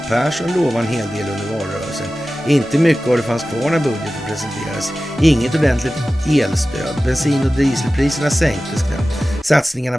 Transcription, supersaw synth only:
Already playing: E5 G5
0.15 E5 G5
0.48 F#5 A5
0.82 E5 G5
1.15 E5 G5
1.60 C#5 E5
1.94 C#5 E5
2.27 D5 F#5
2.61 C#5 E5
2.94 C#5 E5
3.39 E5 G5
3.73 E5 G5
4.06 F#5 A5
4.40 G5 B5
4.73 E5 C#6
5.18 D5 F#5
5.52 D5 F#5
5.85 D5 F#5
6.19 D5 F#5
6.53 D5 F#5
6.98 E5 G5
7.31 E5 G5
7.65 F#5 A5
7.98 E5 G5
8.32 E5 G5
8.77 B4 D5
9.10 B4 D5

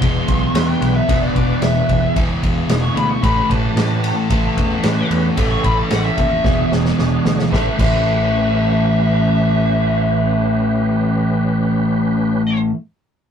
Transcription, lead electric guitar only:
Already playing: C6
0.68 G5
0.96 E5
1.22 D5
1.62 E5
2.82 C#6
2.96 B5
3.09 C#6
3.22 B5
3.50 A5
5.51 C#6
5.64 B5
5.77 A5
5.91 F#5
6.04 E5
6.17 E5
7.54 E5
7.81 E5

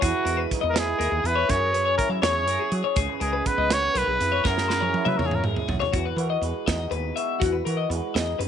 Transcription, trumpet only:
0.02 F#4
0.70 A#4
0.79 G#4
1.26 B4
1.50 C#5
1.98 A#4
2.23 C#5
3.21 G#4
3.47 B4
3.73 C#5
3.98 B4
4.47 A#4
5.08 B4
5.17 A#4
5.26 G#4
5.35 A#4

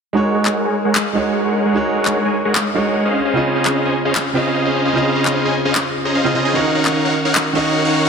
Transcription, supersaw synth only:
0.15 G#3 G#4 A#4 C#5 F#5
0.35 G#3 G#4 A#4 C#5 F#5
0.65 G#3 G#4 A#4 C#5 G#5
0.85 G#3 G#4 A#4 C#5 F#5
0.95 G#3 G#4 A#4 C#5 F5
1.15 G#3 G#4 A#4 C#5 F#5
1.45 G#3 G#4 A#4 C#5 F#5
1.65 G#3 G#4 A#4 C#5 F#5
1.75 G#3 G#4 A#4 C#5 F#5
1.95 G#3 G#4 A#4 C#5 F#5
2.25 G#3 G#4 A#4 C#5 G#5
2.45 G#3 G#4 A#4 C#5 F#5
2.55 G#3 G#4 A#4 C#5 F5
2.75 G#3 G#4 A#4 C#5 F#5
3.05 C#4 G#4 C5 D#5 F5
3.25 C#4 G#4 C5 D#5 F5
3.35 C#4 G#4 C5 D#5 F5
3.55 C#4 G#4 C5 D#5 F5
3.85 C#4 G#4 C5 D#5 G#5
4.05 C#4 G#4 C5 D#5 F5
4.15 C#4 G#4 C5 D#5 F5
4.35 C#4 G#4 C5 D#5 F5
4.65 C#4 G#4 C5 D#5 F5
4.85 C#4 G#4 C5 D#5 F5
4.95 C#4 G#4 C5 D#5 F5
5.15 C#4 G#4 C5 D#5 F5
5.45 C#4 G#4 C5 D#5 G#5
5.65 C#4 G#4 C5 D#5 F5
5.75 C#4 G#4 C5 D#5 F5
6.05 C#4 G#4 C5 D#5 A#5
6.15 C#4 G#4 C5 D#5 F5
6.35 C#4 G#4 C5 D#5 A#5
6.45 C#4 G#4 C5 D#5 G#5
6.55 D#4 A#4 C#5 F5 F#5
6.75 D#4 A#4 C#5 F5 F#5
7.05 D#4 A#4 C#5 F5 F#5
7.25 D#4 A#4 C#5 F5 F#5
7.35 D#4 A#4 C#5 F5 F#5
7.55 D#4 A#4 C#5 F5 F#5
7.85 D#4 A#4 C#5 F5 F#5
8.05 D#4 A#4 C#5 F5 F#5

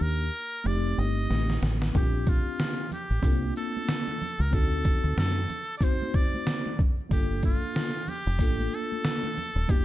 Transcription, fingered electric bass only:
0.01 D#2
0.66 F1
0.98 G1
1.30 A1
1.62 A1
1.95 A#1
3.11 A1
3.23 C2
4.40 C#2
4.53 D2
5.04 D2
5.17 F#2
7.11 G1
8.27 F1
8.39 A1
9.56 D#1
9.69 E1

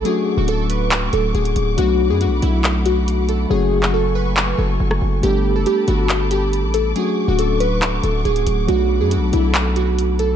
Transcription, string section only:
Already playing: A3 D6
0.05 F#5 C#6
1.78 A3 B5
3.50 G#5 C#6
5.23 A4 A5 B5 D6
6.96 A3 F#5 C#6
8.69 A4 B5

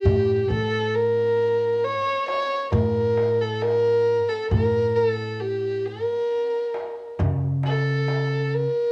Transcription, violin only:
Already playing: G4
0.51 A4
0.95 A#4
1.85 C#5
2.29 C#5
2.74 A#4
3.41 A4
3.62 A#4
4.29 A4
4.51 A4
4.63 A#4
4.96 A#4
5.09 A4
5.41 G4
5.86 A#4
7.66 A4
8.54 A#4

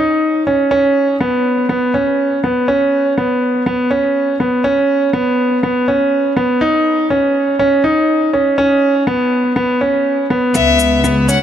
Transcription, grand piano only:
Already playing: D#4
0.47 C#4
0.71 C#4
1.21 B3
1.69 B3
1.94 C#4
2.44 B3
2.68 C#4
3.18 B3
3.66 B3
3.91 C#4
4.40 B3
4.64 C#4
5.13 B3
5.63 B3
5.88 C#4
6.37 B3
6.61 D#4
7.10 C#4
7.59 C#4
7.84 D#4
8.33 C#4
8.58 C#4
9.07 B3
9.56 B3
9.81 C#4
10.30 B3
10.55 B3
11.04 B3
11.29 C#4

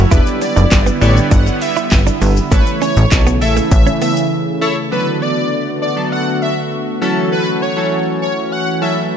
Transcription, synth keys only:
0.11 B3 D4 E4 G4 D5
0.71 B3 D4 E4 G4 D5
1.01 B3 D4 E4 G4 C#5
2.51 E4 A4 C#5
3.11 E4 A4 C#5
3.41 E4 A4 E5
4.61 E4 A4 C#5
4.91 F#3 B3 D4 A4
5.81 D4 A4
5.96 F#3 B3 D4 A4
7.01 F#3 C#4 E4 A4
7.76 F#3 C#4 E4 A4
8.81 F#3 C#4 E4 A4

